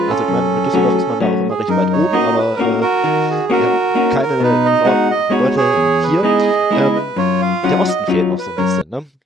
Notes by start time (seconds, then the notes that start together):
Already playing: F4 B4
0.10 C#4 A4
0.28 F#2
0.73 F#3 A3 C#4 F#4
1.21 F#3 A3 C#4 F#4
1.49 G#4
1.68 F#2 D#4 A#4
1.93 C#5
2.13 A#3 C#4 D#4 F#4 D#5
2.38 B4
2.56 A#3 C#4 A#4
2.61 D#4 F#4
2.81 F#4 A#4
3.04 D#3
3.30 G#4
3.50 A#3 C#4 D#4 F#4 A#4
3.95 A#3 C#4 D#4 F#4
4.22 A#4
4.40 B2 D#4 B4
4.66 D#5
4.85 G#3 B3 D#4 F#4 F#5
5.11 D#5
5.30 G#3 B3 D#4 F#4 C#5
5.57 G#4 C#5
5.76 E2
6.03 B4
6.23 G#3 B3 D#4 E4 G#4 D#5
6.71 G#3 B3 D#4 E4
6.96 B4
7.16 F#2 F4 C#5
7.42 F5
7.64 F#3 C#4 D#4 F4 F#5
7.88 D#5
8.08 F#3 C#4 D#4 F4
8.39 B4
8.56 F#2 A#4 C#5